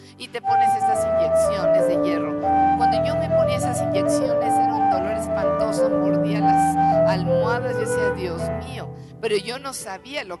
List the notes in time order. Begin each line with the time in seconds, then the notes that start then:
0.45 A2 G5
0.65 A3 C4 G4
0.79 A3 C4 G4 G5
0.94 E2 E5
1.11 A3 C4
1.15 G4
1.27 A3 C4 G4 E5
1.43 D2 D5
1.61 F#3 D4 E4 E5
1.77 F#3 D4 E4 C5
1.93 A2 D5
2.10 F#3 D4 E4
2.28 F#3 D4 E4
2.42 E2 G5
2.61 G3 B3 E4
2.76 G3 B3 E4 G5
2.93 B2 E5
3.12 G3 B3 E4
3.25 G3 B3 E4 E5
3.42 G2 D5
3.61 G3 B3 D4 F#5
3.74 G3 B3 D5
3.78 D4 E5
3.93 D2 D5
4.06 E5
4.11 G3 B3 D4 D5
4.21 C5
4.26 G3 B3 D4 D5
4.42 A2 G5
4.60 G3 A3 C4
4.72 G3 A5
4.76 A3 C4 G5
4.91 E2 E5
5.09 G3 A3 C4
5.24 G3 A3 E5
5.28 C4
5.42 D2 D5
5.60 E3 F#3 D4 E5
5.76 E3 F#3 D4 C5
5.90 A2 D5
6.10 E3 F#3 D4
6.26 E3 F#3 D4
6.41 E2 G5
6.60 E3 G3 B3
6.75 E3 G3 B3 G5
6.90 B2 E5
7.07 E3 G3
7.11 B3
7.24 E3 G3 B3 C5
7.39 A2 B4
7.58 A3 B3 C4 C5
7.66 B4
7.74 A3 B3 C4
7.81 A4
7.86 B4
7.91 E2
8.07 A3 B3 C4
8.24 A3 B3 C4
8.37 A1 E2 C3 A3 E4 B4 E5